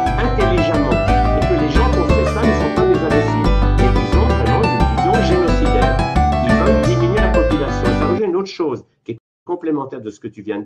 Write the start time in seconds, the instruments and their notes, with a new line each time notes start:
Already playing: five-string banjo G3 G4
0.06 upright bass G1, steel-string acoustic guitar B2 G5, five-string banjo E4
0.24 five-string banjo C4
0.40 steel-string acoustic guitar A2, mandolin C4 E4 C5 G5, five-string banjo G4
0.57 five-string banjo E4, steel-string acoustic guitar E5
0.73 upright bass G1, steel-string acoustic guitar G2 D5, five-string banjo D4
0.91 five-string banjo G3, steel-string acoustic guitar E5
1.07 upright bass A1, steel-string acoustic guitar G3 B3 D4 G4 F#5, mandolin B3 G4 D5 G5, five-string banjo D4
1.25 five-string banjo G4, steel-string acoustic guitar D#5
1.41 upright bass B1, steel-string acoustic guitar D3 E5, five-string banjo D4
1.59 five-string banjo B3, steel-string acoustic guitar G4
1.75 upright bass C2, steel-string acoustic guitar G3 B3 D4 G4 B4, mandolin B3 G4 D5 G5, five-string banjo G4
1.92 five-string banjo D4, steel-string acoustic guitar D5
2.08 upright bass D2, steel-string acoustic guitar D3 C5, five-string banjo A3
2.26 five-string banjo D4, steel-string acoustic guitar D5
2.43 steel-string acoustic guitar D3 A3 D4 F#4 B4, mandolin A3 F#4 D5 A5, five-string banjo D4
2.60 five-string banjo D4, steel-string acoustic guitar D4 F#4 G4
2.76 upright bass B1, steel-string acoustic guitar A2 F#4, five-string banjo D4
2.94 five-string banjo A3, steel-string acoustic guitar G4
3.10 upright bass A1, steel-string acoustic guitar D3 A3 D4 F#4 A4, mandolin A3 F#4 D5 A5, five-string banjo D4
3.28 five-string banjo D4, steel-string acoustic guitar A#4
3.44 upright bass G1, steel-string acoustic guitar G2 B4, five-string banjo G3
3.62 five-string banjo B3, steel-string acoustic guitar D4
3.78 steel-string acoustic guitar G3 B3 D4 G4, five-string banjo G3, mandolin B3 G4 D5 G5
3.95 five-string banjo B3, steel-string acoustic guitar D4 G4 B4
4.12 upright bass D2, steel-string acoustic guitar A2 B4, five-string banjo D4
4.29 five-string banjo G3, steel-string acoustic guitar G4
4.45 steel-string acoustic guitar B2, mandolin B3 G4 D5 G5, five-string banjo B3
4.63 five-string banjo D4, steel-string acoustic guitar A5
4.80 upright bass C2, steel-string acoustic guitar C3 G5, five-string banjo G3
4.97 five-string banjo C4, steel-string acoustic guitar F#5
5.13 steel-string acoustic guitar E3 G3 C4 E4 E5, five-string banjo G3, mandolin C4 E4 C5 G5
5.30 five-string banjo C4, steel-string acoustic guitar C4 E4 D5
5.47 upright bass G1, steel-string acoustic guitar B3 E5, five-string banjo E4
5.65 five-string banjo G3, steel-string acoustic guitar F#5
5.81 steel-string acoustic guitar C3 G5, mandolin C4 E4 C5 G5, five-string banjo C4
5.99 five-string banjo E4, steel-string acoustic guitar G#5
6.15 upright bass D2, steel-string acoustic guitar D3 F#5, five-string banjo D4
6.32 five-string banjo A3, steel-string acoustic guitar E5
6.49 upright bass C2, steel-string acoustic guitar D3 A3 D4 F#4 D5, mandolin A3 F#4 D5 A5, five-string banjo D4
6.66 five-string banjo A3, steel-string acoustic guitar C5
6.83 upright bass B1, steel-string acoustic guitar B2 D5, five-string banjo D4
7.00 five-string banjo A3
7.17 upright bass A1, steel-string acoustic guitar A2, mandolin A3 F#4 D5 A5, five-string banjo D4
7.34 five-string banjo D4, steel-string acoustic guitar C5
7.51 upright bass G1, steel-string acoustic guitar G2 B4, five-string banjo G3
7.68 five-string banjo B3
7.84 steel-string acoustic guitar G3 B3 D4 G4, mandolin B3 G4 D5 G5, five-string banjo D4
8.02 five-string banjo G4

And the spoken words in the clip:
intelligemment et que les gens qui ont fait ça ne sont pas des imbéciles, mais ils ont vraiment une vision génocidaire. Ils veulent diminuer la population. Et ça rejoint une autre chose qui est complémentaire de ce que tu viens de